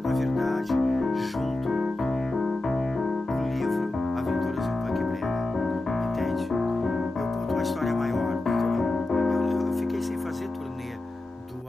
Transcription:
X:1
M:4/4
L:1/8
Q:"Swing" 1/4=186
K:Fphr
V:1 name="Grand piano" clef=bass
[C,,C,]2 [F,A,E] z [C,,C,]2 [F,A,E] z | C,,2 [F,A,E] z C,,2 [F,A,E] z | C,,2 [F,A,E] z C,,2 [F,A,E] z | F,,2 [F,,G,DE] z B,,,2 [F,,G,DE] z |
B,,,2 [F,,G,DE] z B,,,2 [F,,G,DE] z | [B,,,B,,]2 [F,,G,DE] z B,,,2 [F,,G,DE] z | [B,,,B,,]2 [F,,G,DE] z [B,,,B,,]2 [F,,G,DE] z | [F,,F,A,CE]8- |
[F,,F,A,CE]8 |]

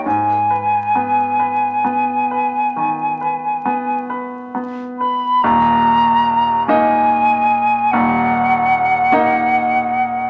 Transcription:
X:1
M:12/8
L:1/8
Q:3/8=47
K:G#m
V:1 name="Flute"
g8- g z2 b | [K:Ebm] b3 a3 g6 |]
V:2 name="Grand piano"
G,, B B, B B, B D, B B, B B, B | [K:Ebm] [E,,,E,,]3 [B,Ee]3 [E,,,E,,]3 [B,Ee]3 |]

